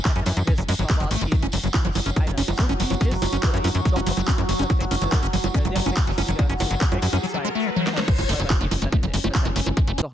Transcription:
0.05 F#3, kick, clap, closed hi-hat
0.16 F#2 C#4, closed hi-hat
0.26 F#2 F#3, open hi-hat, tambourine
0.37 F#2 F#3, closed hi-hat, tambourine
0.47 C#4, kick, closed hi-hat, tambourine
0.58 F#1 F#3, closed hi-hat
0.69 F#2 G#3, open hi-hat, tambourine
0.79 G#1 F#3, closed hi-hat, tambourine
0.90 A3, kick, clap, closed hi-hat
1.00 F#1 F3, closed hi-hat
1.11 G#1 A3, open hi-hat, tambourine
1.21 F#1 F#3, closed hi-hat, tambourine
1.31 F#3 F#4, kick, closed hi-hat, tambourine
1.42 F#1 C#4, closed hi-hat, high bongo
1.52 F#1 F#3, open hi-hat, tambourine
1.63 F#1 F#3, closed hi-hat, tambourine
1.74 C#4, kick, clap, closed hi-hat, high bongo
1.85 F#1 F#3, closed hi-hat
1.95 F#1 F#3, open hi-hat, tambourine, high bongo
2.06 F#1 C#4, closed hi-hat, tambourine
2.16 F#3, kick, closed hi-hat, tambourine, high bongo
2.27 F#1 F#3, closed hi-hat
2.38 F#1 C#4, open hi-hat, tambourine
2.48 F#1 F#3, closed hi-hat, tambourine, high bongo
2.59 F#3, kick, clap, closed hi-hat
2.69 F#1 C#4, closed hi-hat, high bongo
2.80 F#1 F#3, open hi-hat, tambourine
2.90 F#1 F#3, closed hi-hat, tambourine, high bongo
3.01 C#4, kick, closed hi-hat, tambourine
3.11 F#1 F#3, closed hi-hat
3.22 F#1 F#3, open hi-hat, tambourine, high bongo
3.32 F#1 C#4, closed hi-hat, tambourine
3.43 F#3, kick, clap, closed hi-hat, tambourine, high bongo
3.54 F#2 F#3, closed hi-hat
3.64 F#2 C#4, open hi-hat, tambourine, high bongo
3.74 F#2 F#3, closed hi-hat, tambourine
3.85 F#3, kick, closed hi-hat, tambourine
3.96 F#1 C#4, closed hi-hat, high bongo
4.06 F#1 F#3, open hi-hat, tambourine
4.17 F#1 F#3, closed hi-hat, tambourine, high bongo
4.28 C#4, kick, clap, closed hi-hat
4.38 F#2 F#3, closed hi-hat, high bongo
4.49 F#1 F#3, open hi-hat, tambourine
4.59 F#1 C#4, closed hi-hat, tambourine
4.70 F#3, kick, closed hi-hat, riser, high bongo
4.80 F#1 F#3, closed hi-hat
4.91 F#1 C#4, open hi-hat, tambourine, high bongo
5.02 F#1 F#3, closed hi-hat, tambourine
5.12 F#3, kick, clap, closed hi-hat, tambourine, high bongo
5.23 F#1 C#4, closed hi-hat
5.33 F#1 F#3, open hi-hat, tambourine
5.44 F#1 F#3, closed hi-hat, tambourine, high bongo
5.54 C#4, kick, closed hi-hat, tambourine
5.65 F#1 F#3, closed hi-hat, high bongo
5.76 F#1 F#3, open hi-hat, tambourine
5.86 F#1 C#4, closed hi-hat, tambourine, high bongo
5.96 F#3, kick, clap, closed hi-hat, tambourine
6.07 F#1 F#3, closed hi-hat
6.18 F#1 C#4, open hi-hat, tambourine, high bongo
6.28 F#1 F#3, closed hi-hat, tambourine
6.39 F#3, kick, closed hi-hat, tambourine, high bongo
6.50 F#1 C#4, closed hi-hat
6.60 F#1 F#3, open hi-hat, tambourine, high bongo
6.71 F#1 F#3, closed hi-hat, tambourine
6.81 C#4, kick, clap, closed hi-hat
6.92 F#2 F#3, closed hi-hat, high bongo
7.02 F#2 F#3, open hi-hat, tambourine
7.13 F#2 C#4, closed hi-hat, tambourine, high bongo
7.23 F#3
7.34 F#3
7.45 G#3
7.55 A3
7.66 F3
7.76 F#3, high tom
7.87 F#4, snare
7.97 F#3, snare
8.08 F#3 C#4, kick, closed hi-hat, crash, sub drop
8.19 F#1 G#3, closed hi-hat, high bongo
8.29 F#1 A3, open hi-hat
8.40 F#1 F#3, closed hi-hat
8.50 G#3, kick, clap, closed hi-hat, high bongo
8.61 F#1 A3, closed hi-hat
8.71 F#1 F#3, open hi-hat, high bongo
8.82 F#1 G#3, closed hi-hat
8.92 A3, kick, closed hi-hat, high bongo
9.03 F#1 F#3, closed hi-hat
9.14 F#1 G#3, open hi-hat
9.24 F#1 A3, closed hi-hat, high bongo
9.35 F#3, kick, clap, closed hi-hat
9.45 F#1 G#3, closed hi-hat, high bongo
9.56 F#1 A3, open hi-hat
9.66 F#1 F#3, closed hi-hat, high bongo
9.77 G#3, kick, closed hi-hat
9.87 F#1 A3, closed hi-hat
9.98 F#1 F#3, open hi-hat, high bongo

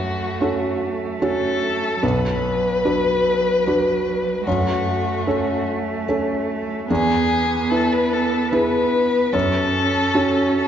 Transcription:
Already playing: F#2 A3 F#4
0.41 C#4 F#4 A4
1.22 C#4 F#4 A4
2.02 B1 F#3 B4
2.85 D4 F#4 B4
3.67 D4 F#4 B4
4.46 F#2 A3 F#4
5.27 C#4 A4
6.08 C#4 A4
6.91 E2 B3 G#4
7.70 E4 A4 B4
7.92 B4
8.12 A4
8.51 E4 G#4 B4
9.33 F#2 C#4 A4
10.14 C#4 F#4 A4
10.57 A4

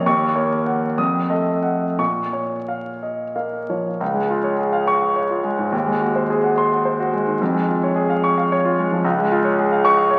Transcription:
0.06 D#2 C#6
0.35 A#3 C#5
0.66 F#5
0.98 F2 D#6
1.30 A3 D#5
1.63 F#5
1.99 A#2 C#6
2.33 C#5
2.68 F5
3.03 D#5
3.36 A#3 F5
3.70 F3 C#5
4.00 C#2
4.14 G#3
4.30 F4
4.44 C#5
4.59 G#4
4.73 F5
4.87 C#6
5.02 F5
5.16 C#5
5.30 F4
5.44 G#3
5.59 G#2
5.72 D#2
5.87 G#3
6.01 F#4
6.16 C5
6.30 G#4
6.44 F#5
6.58 C6
6.73 F#5
6.85 C5
7.00 F#4
7.13 G#3
7.27 D#3
7.42 F2
7.54 G#3
7.68 F4
7.83 C#5
7.96 G#4
8.10 F5
8.24 C#6
8.38 F5
8.52 C#5
8.65 F4
8.79 G#3
8.92 F3
9.04 C#2
9.18 G#3
9.32 F4
9.45 C#5
9.59 G#4
9.72 F5
9.85 C#6
9.98 F5
10.11 C#5

